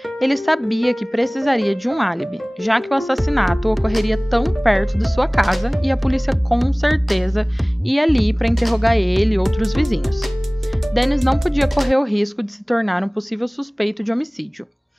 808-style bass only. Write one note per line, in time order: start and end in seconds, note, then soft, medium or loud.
3.18 3.46 F1 loud
3.48 3.76 F1 loud
3.77 4.43 F1 loud
4.46 4.93 F1 loud
4.95 5.04 C2 loud
5.04 5.33 F1 loud
5.34 5.71 F1 loud
5.73 5.94 F2 loud
5.93 6.02 E1 loud
6.02 6.31 F1 loud
6.32 6.60 A#1 loud
6.61 6.89 A#1 loud
6.91 7.57 A#1 loud
7.59 7.80 A#1 loud
7.79 7.88 A#2 loud
8.08 8.18 A1 loud
8.18 8.46 A#1 loud
8.47 8.85 A#1 loud
8.87 9.15 A#1 loud
9.16 9.44 A#1 loud
9.46 9.74 F1 loud
9.75 10.03 F1 loud
10.04 10.70 F1 loud
10.73 11.20 F1 loud
11.22 11.31 C2 loud
11.32 11.60 F1 loud
11.61 11.91 F1 loud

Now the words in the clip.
ele sabia que precisaria de um álibi, já que o assassinato ocorreria tão perto de sua casa e a polícia com certeza ia ali para interrogar ele e outros vizinhos. Dennis não podia correr o risco de se tornar um possível suspeito de homicídio.